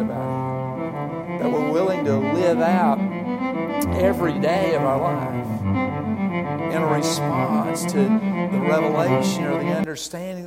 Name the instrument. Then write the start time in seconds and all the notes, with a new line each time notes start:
cello
Already playing: A3
0.12 C3
0.78 E3
0.94 D3
1.10 E3
1.26 F3
1.43 B3
1.59 C4
1.75 E3
1.91 D4
2.06 A2
2.23 D4
2.39 E3
2.53 B3
2.66 G3
2.81 A3
2.96 G3
3.10 F3
3.26 B3
3.41 C4
3.55 E3
3.70 D4
3.87 F2
4.04 B3
4.19 D3
4.34 G3
4.47 F3
4.61 E3
4.75 D3
4.89 C3
5.04 D3
5.18 C3
5.32 B2
5.47 A2
5.61 G2
5.76 C4
5.91 D3
6.04 A3
6.17 G3
6.31 F3
6.45 D3
6.60 E3
6.74 F3
6.88 D3
7.02 E3
7.17 D3
7.33 C3
7.50 A3
7.65 E3
7.81 F3
7.93 G3
8.08 A3
8.21 G3
8.35 F3
8.50 G3
8.63 F3
8.77 E3
8.92 D3
9.06 C3
9.21 G3
9.37 F3
9.49 E3
9.62 F3
9.77 G3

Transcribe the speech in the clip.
about Him, that we're willing to live out every day of our life in a response to the revelation or the understanding